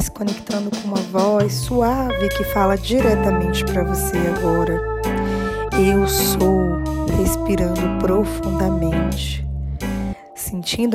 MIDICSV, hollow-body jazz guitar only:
0, 0, Header, 1, 2, 480
1, 0, Start_track
1, 0, Tempo, 681818
1, 1144, Time_signature, 4, 2, 24, 8
1, 7133, End_track
2, 0, Start_track
2, 0, Title_t, "Hollow-body jazz guitar"
2, 0, Program_c, 0, 26
2, 2108, Note_on_c, 0, 55, 56
2, 2114, Note_on_c, 0, 59, 63
2, 2119, Note_on_c, 0, 61, 62
2, 2847, Note_off_c, 0, 55, 0
2, 2850, Note_off_c, 0, 59, 0
2, 2852, Note_off_c, 0, 61, 0
2, 2920, Note_on_c, 0, 55, 53
2, 2922, Note_on_c, 0, 59, 60
2, 2926, Note_on_c, 0, 61, 61
2, 3054, Note_off_c, 0, 55, 0
2, 3055, Note_off_c, 0, 59, 0
2, 3057, Note_off_c, 0, 61, 0
2, 3554, Note_on_c, 0, 55, 69
2, 3559, Note_on_c, 0, 59, 68
2, 3565, Note_on_c, 0, 61, 75
2, 3843, Note_off_c, 0, 55, 0
2, 3845, Note_off_c, 0, 59, 0
2, 3848, Note_off_c, 0, 61, 0
2, 4355, Note_on_c, 0, 55, 59
2, 4360, Note_on_c, 0, 59, 67
2, 4363, Note_on_c, 0, 61, 65
2, 4491, Note_off_c, 0, 55, 0
2, 4494, Note_off_c, 0, 59, 0
2, 4495, Note_off_c, 0, 61, 0
2, 5468, Note_on_c, 0, 55, 51
2, 5474, Note_on_c, 0, 59, 56
2, 5480, Note_on_c, 0, 61, 65
2, 5760, Note_off_c, 0, 55, 0
2, 5763, Note_off_c, 0, 59, 0
2, 5765, Note_off_c, 0, 61, 0
2, 6277, Note_on_c, 0, 55, 67
2, 6281, Note_on_c, 0, 59, 66
2, 6286, Note_on_c, 0, 61, 78
2, 6412, Note_off_c, 0, 55, 0
2, 6414, Note_off_c, 0, 59, 0
2, 6416, Note_off_c, 0, 61, 0
2, 6909, Note_on_c, 0, 55, 52
2, 6915, Note_on_c, 0, 59, 53
2, 6919, Note_on_c, 0, 61, 53
2, 7133, Note_off_c, 0, 55, 0
2, 7133, Note_off_c, 0, 59, 0
2, 7133, Note_off_c, 0, 61, 0
2, 7133, End_track
0, 0, End_of_file